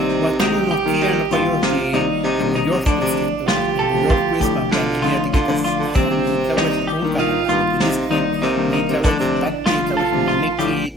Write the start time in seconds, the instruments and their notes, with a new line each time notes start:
Already playing: baritone saxophone C3, tine electric piano D#3 G3 A#3 D5, clean electric guitar C4, alto saxophone D#4
0.09 closed hi-hat
0.39 tine electric piano D#3 G3 A#3 D4, clean electric guitar D#4, alto saxophone G4, snare, closed hi-hat
0.71 clean electric guitar G4, closed hi-hat
0.85 baritone saxophone D#3, tine electric piano D#3 G3 A#3 D#4
1.01 clean electric guitar D#4, closed hi-hat
1.31 baritone saxophone G2, tine electric piano D#3 G3 A#3 F4, clean electric guitar F4, closed hi-hat, shaker
1.62 baritone saxophone C3, alto saxophone F4, snare, closed hi-hat, shaker
1.93 baritone saxophone C3, tine electric piano D#3 G3 A#3 D5, clean electric guitar D#4, alto saxophone D#4, closed hi-hat, shaker
2.24 baritone saxophone C3, clean electric guitar D#4, closed hi-hat
2.40 tine electric piano D#3 G3 A#3 D4
2.55 clean electric guitar D#4, closed hi-hat
2.70 baritone saxophone C3
2.86 baritone saxophone D3, tine electric piano D3 F3 A3 D4, clean electric guitar D4, alto saxophone D4, kick, closed hi-hat, shaker
3.01 baritone saxophone C3
3.17 closed hi-hat
3.47 tine electric piano D3 F3 A3 F4, clean electric guitar F4, alto saxophone G4, snare, closed hi-hat
3.79 clean electric guitar A4, closed hi-hat
3.93 baritone saxophone C3, tine electric piano D3 F3 A3 F4
4.10 clean electric guitar F4, kick, closed hi-hat, shaker
4.40 baritone saxophone A2, tine electric piano D3 F3 A3 D4, clean electric guitar G4, kick, closed hi-hat, shaker
4.71 baritone saxophone D3, alto saxophone F4, snare, closed hi-hat
5.02 tine electric piano D3 F3 A3 D4, alto saxophone D#4, clean electric guitar F4, closed hi-hat, shaker
5.26 alto saxophone C#4
5.33 baritone saxophone D3, alto saxophone D4, clean electric guitar F4, kick, closed hi-hat, shaker
5.48 baritone saxophone D3, tine electric piano D3 F3 A3 D4
5.64 clean electric guitar F4, snare, closed hi-hat
5.79 baritone saxophone D3
5.94 baritone saxophone C3, tine electric piano D#3 G3 A#3 D4, clean electric guitar C4, alto saxophone C4, kick, closed hi-hat, shaker
6.10 baritone saxophone C3
6.26 closed hi-hat
6.56 tine electric piano D#3 G3 A#3 D5, alto saxophone D#4, clean electric guitar D#4, snare, closed hi-hat
6.87 clean electric guitar G4, closed hi-hat
7.02 tine electric piano D#3 G3 A#3 D4, baritone saxophone D#3
7.19 clean electric guitar D#4, alto saxophone F4, closed hi-hat
7.49 baritone saxophone G2, tine electric piano D#3 G3 A#3 D#4, clean electric guitar F4, closed hi-hat, shaker
7.80 baritone saxophone C3, alto saxophone D#4, snare, closed hi-hat, shaker
8.11 baritone saxophone C3, tine electric piano D#3 G3 A#3 D5, clean electric guitar D#4, closed hi-hat, shaker
8.42 baritone saxophone C3, alto saxophone A#3, clean electric guitar D#4, closed hi-hat
8.57 tine electric piano D#3 G3 A#3 D4
8.73 clean electric guitar D#4, closed hi-hat
8.89 baritone saxophone C3
9.04 tine electric piano D3 F3 A3 D4, baritone saxophone D3, clean electric guitar D4, alto saxophone D4, kick, closed hi-hat, shaker
9.20 baritone saxophone C3
9.36 closed hi-hat
9.66 tine electric piano D3 F3 A3 D4, clean electric guitar F4, alto saxophone F4, snare, closed hi-hat
9.97 clean electric guitar A4, closed hi-hat
10.12 baritone saxophone C3, tine electric piano D3 F3 A3 D4
10.28 clean electric guitar F4, closed hi-hat
10.59 baritone saxophone A2, tine electric piano D3 F3 A3 D4, clean electric guitar G4, closed hi-hat, shaker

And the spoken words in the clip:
o aquí no nos quia no payo ti ti muyorquis que esto de muyorquis pampa nelia tiquitas ah ni tlahuel un la lamiquilistli ni tlahuel ipati tlahuel moneki